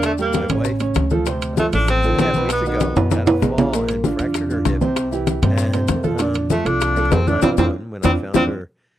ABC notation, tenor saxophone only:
X:1
M:4/4
L:1/8
Q:1/4=195
K:F
V:1 name="Tenor saxophone"
A, B,2 z4 z | z2 A, D C2 C2 | =B, B,2 z4 z | z8 |
z8 | z2 A, D3 C D | C C z2 C z C z |]